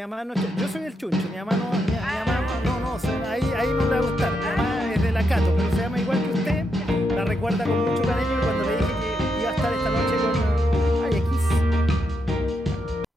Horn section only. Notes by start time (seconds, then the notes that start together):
2.27 D#3 C4 G4
2.65 F3 D4 F4
3.04 D#3 C4 G4
3.41 G3 D4 A#4
4.19 D3 A#3 G4
8.03 D#3 C4 G4
9.58 D3 A#3 A4
11.12 D#3 A#3 G4
12.67 F3 D4 A#4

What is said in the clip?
mamá no. Yo soy el chuncho. Mi mamá no. Mi, mamá ah. no, no. ahí, ahí no le va a gustar. Mi ah, mamá es de la Cato, pero se llama igual que usted. La recuerda con mucho cariño. Y cuando le dije que iba a estar esta noche con Ay, aquí.